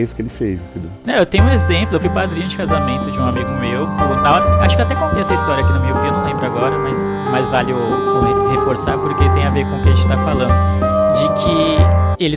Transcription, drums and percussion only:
1.38 tabla na, tabla ge
2.04 tabla tin, tabla ge
2.68 tabla na, tabla ge
3.01 tabla te
3.17 tabla ge
3.33 tabla te
3.50 tabla te
3.66 tabla ke
3.82 tabla te
3.98 tabla na, tabla ge
4.31 tabla te
4.47 tabla ge
4.63 tabla tin, tabla ge
4.96 tabla na
5.12 tabla ke
5.29 tabla na, tabla ge
5.62 tabla ge
5.94 tabla te
6.11 tabla te
6.27 tabla ke
6.43 tabla te
6.58 tabla te
6.92 tabla te
7.25 tabla tin
7.89 tabla te
8.06 tabla te
8.22 tabla ke
8.38 tabla te
8.55 tabla te
8.71 tabla te
8.88 tabla ke
9.03 tabla te
9.20 tabla na, tabla ge
9.53 tabla te
9.84 tabla tin, tabla ge
10.17 tabla na
10.33 tabla ke
10.49 tabla na, tabla ge
10.82 tabla te
11.14 tabla te
11.30 tabla te
11.46 tabla ke
11.62 tabla te
11.78 tabla na, tabla ge

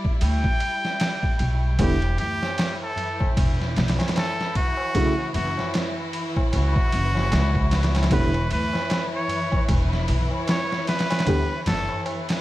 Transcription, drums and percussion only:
0.05 kick
0.21 ride
0.44 kick
0.60 ride
0.85 snare
1.00 snare, ride
1.23 kick
1.39 ride
1.79 kick, ride, tabla na
2.02 ride, tabla na
2.18 ride, tabla ge
2.42 snare, tabla na
2.58 snare, ride, tabla na
2.81 tabla na
2.96 ride, tabla ge
3.20 kick, tabla na
3.37 kick, ride, tabla na
3.59 snare, tabla na
3.76 snare, ride, tabla ge
3.88 snare, ride
3.99 snare, ride, tabla na
4.08 snare, ride
4.16 snare, ride, tabla na
4.39 snare, tabla na
4.55 kick, ride
4.77 tabla na
4.95 kick, ride, tabla na
5.18 tabla na
5.34 ride, tabla ge
5.57 snare, tabla na
5.73 snare, ride, tabla na
5.97 tabla na
6.13 ride
6.36 kick, tabla na
6.52 ride, tabla na
6.76 kick, tabla na
6.92 ride, tabla ge
7.15 snare, tabla na
7.31 snare, ride, tabla na
7.55 kick, tabla na
7.71 snare, ride
7.83 snare, ride
7.94 snare, ride, tabla na
8.03 snare, ride
8.10 kick, ride, tabla na
8.33 ride, tabla na
8.50 ride, tabla ge
8.73 snare, tabla na
8.90 snare, ride, tabla na
9.13 tabla na
9.28 ride, tabla ge
9.52 kick, tabla na
9.68 kick, ride, tabla na
9.91 snare, tabla na
10.08 ride, tabla ge
10.31 tabla na
10.47 snare, ride, tabla na
10.71 snare, tabla na
10.87 snare, ride
10.99 snare, ride
11.10 snare, ride, tabla na
11.19 snare, ride
11.26 kick, ride, tabla na
11.50 tabla na
11.66 snare, ride, tabla ge
11.89 tabla na
12.06 ride, tabla na
12.29 snare, ride, tabla na

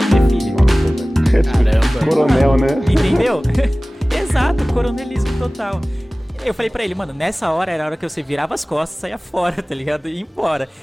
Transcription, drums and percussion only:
0.00 snare
0.11 kick, closed hi-hat
0.30 closed hi-hat
0.40 closed hi-hat, tambourine
0.58 kick, closed hi-hat
0.69 snare, clap, closed hi-hat, tambourine
0.87 closed hi-hat
0.98 closed hi-hat, tambourine
1.16 closed hi-hat
1.26 kick, closed hi-hat, tambourine
1.44 closed hi-hat
1.54 kick, clap, closed hi-hat, tambourine
1.72 kick, closed hi-hat
1.83 snare, clap, closed hi-hat, tambourine
2.01 closed hi-hat
2.11 closed hi-hat, tambourine
2.29 snare, closed hi-hat
2.40 kick, closed hi-hat
2.58 closed hi-hat
2.68 closed hi-hat, tambourine
2.87 kick, closed hi-hat
2.97 snare, clap, closed hi-hat, tambourine
3.16 closed hi-hat
3.26 closed hi-hat, tambourine
3.44 closed hi-hat
3.55 kick, closed hi-hat, tambourine
3.73 closed hi-hat
3.83 clap, closed hi-hat, tambourine
4.01 kick, closed hi-hat
4.11 snare, clap, closed hi-hat, tambourine
4.30 kick, closed hi-hat
4.40 kick, closed hi-hat, tambourine
4.59 snare, closed hi-hat
4.69 kick, closed hi-hat
4.87 closed hi-hat
4.98 closed hi-hat, tambourine
5.16 kick, closed hi-hat
5.26 snare, clap, closed hi-hat, tambourine
5.44 closed hi-hat
5.55 closed hi-hat, tambourine
5.73 closed hi-hat
5.83 kick, closed hi-hat, tambourine
6.00 closed hi-hat
6.11 kick, clap, closed hi-hat, tambourine
6.29 kick, closed hi-hat
6.39 snare, clap, closed hi-hat, tambourine
6.58 closed hi-hat
6.69 closed hi-hat, tambourine
6.86 snare, closed hi-hat
6.97 kick, closed hi-hat
7.15 closed hi-hat
7.25 closed hi-hat
7.44 kick, closed hi-hat
7.55 snare, clap, closed hi-hat
7.73 closed hi-hat
7.83 open hi-hat
8.01 closed hi-hat
8.11 kick, closed hi-hat
8.30 closed hi-hat
8.40 kick, clap, closed hi-hat
8.58 kick, closed hi-hat
8.69 snare, clap, closed hi-hat
8.87 closed hi-hat
8.97 kick, open hi-hat
9.15 snare, closed hi-hat

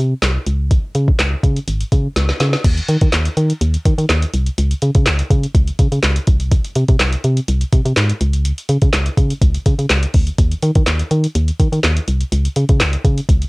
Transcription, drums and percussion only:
0.22 snare, clap, closed hi-hat
0.46 closed hi-hat
0.71 kick, closed hi-hat
0.95 closed hi-hat
1.08 kick
1.19 snare, clap, closed hi-hat
1.43 kick, closed hi-hat
1.56 closed hi-hat
1.68 closed hi-hat
1.81 closed hi-hat
1.92 kick, closed hi-hat
2.16 snare, closed hi-hat
2.29 snare
2.40 snare, closed hi-hat
2.53 snare
2.64 kick, closed hi-hat, crash
2.78 closed hi-hat
2.89 closed hi-hat
3.01 kick, closed hi-hat
3.12 snare, clap, closed hi-hat
3.25 closed hi-hat
3.37 closed hi-hat
3.50 closed hi-hat
3.61 closed hi-hat
3.74 closed hi-hat
3.85 kick, closed hi-hat
3.99 closed hi-hat
4.09 snare, clap, closed hi-hat
4.22 closed hi-hat
4.34 closed hi-hat
4.46 closed hi-hat
4.58 closed hi-hat
4.71 closed hi-hat
4.82 closed hi-hat
4.95 kick, closed hi-hat
5.06 snare, clap, closed hi-hat
5.19 closed hi-hat
5.30 kick, closed hi-hat
5.43 closed hi-hat
5.55 kick, closed hi-hat
5.67 closed hi-hat
5.79 kick, closed hi-hat
5.92 closed hi-hat
6.03 snare, clap, closed hi-hat
6.16 closed hi-hat
6.27 kick, closed hi-hat
6.40 closed hi-hat
6.52 kick, closed hi-hat
6.65 closed hi-hat
6.76 closed hi-hat
6.88 kick, closed hi-hat
7.00 snare, clap, closed hi-hat
7.13 closed hi-hat
7.24 closed hi-hat
7.37 closed hi-hat
7.48 closed hi-hat
7.61 closed hi-hat
7.72 kick, closed hi-hat
7.85 closed hi-hat
7.96 snare, clap, closed hi-hat
8.09 closed hi-hat
8.21 closed hi-hat
8.33 closed hi-hat
8.45 closed hi-hat
8.58 closed hi-hat
8.69 closed hi-hat
8.82 kick, closed hi-hat
8.93 snare, clap, closed hi-hat
9.06 closed hi-hat
9.17 kick, closed hi-hat
9.30 closed hi-hat
9.42 kick, closed hi-hat
9.54 closed hi-hat
9.66 kick, closed hi-hat
9.79 closed hi-hat
9.90 snare, clap, closed hi-hat
10.03 closed hi-hat
10.14 kick, open hi-hat
10.27 closed hi-hat
10.38 kick, closed hi-hat
10.51 closed hi-hat
10.62 closed hi-hat
10.75 kick, closed hi-hat
10.86 snare, clap, closed hi-hat
10.99 closed hi-hat
11.11 closed hi-hat
11.24 closed hi-hat
11.35 closed hi-hat
11.48 closed hi-hat
11.60 kick, closed hi-hat
11.73 closed hi-hat
11.83 snare, clap, closed hi-hat
11.97 closed hi-hat
12.08 closed hi-hat
12.21 closed hi-hat
12.32 closed hi-hat
12.45 closed hi-hat
12.56 closed hi-hat
12.69 kick, closed hi-hat
12.80 snare, clap, closed hi-hat
12.93 closed hi-hat
13.05 kick, closed hi-hat
13.18 closed hi-hat
13.29 kick, closed hi-hat
13.42 closed hi-hat

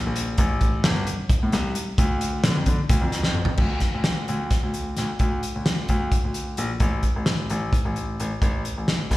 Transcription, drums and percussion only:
0.16 closed hi-hat
0.38 kick, closed hi-hat
0.61 kick, closed hi-hat
0.84 snare, closed hi-hat
1.07 closed hi-hat
1.30 kick, closed hi-hat
1.52 snare, closed hi-hat
1.75 closed hi-hat
1.98 kick, closed hi-hat
2.21 closed hi-hat
2.44 snare, closed hi-hat
2.66 kick, closed hi-hat
2.89 kick, closed hi-hat
3.12 snare, closed hi-hat
3.23 snare
3.35 mid tom
3.45 floor tom
3.57 kick, crash
3.80 kick, snare, closed hi-hat
4.04 snare, closed hi-hat
4.28 closed hi-hat
4.51 kick, snare, closed hi-hat
4.74 closed hi-hat
4.97 snare, closed hi-hat
5.19 kick, closed hi-hat
5.43 closed hi-hat
5.66 snare, closed hi-hat
5.89 kick, closed hi-hat
6.12 kick, closed hi-hat
6.34 closed hi-hat
6.57 closed hi-hat
6.80 kick, closed hi-hat
7.03 kick, closed hi-hat
7.26 snare, closed hi-hat
7.50 closed hi-hat
7.73 kick, closed hi-hat
7.96 closed hi-hat
8.20 closed hi-hat
8.42 kick, closed hi-hat
8.65 closed hi-hat
8.88 snare, closed hi-hat
9.11 kick, snare, closed hi-hat

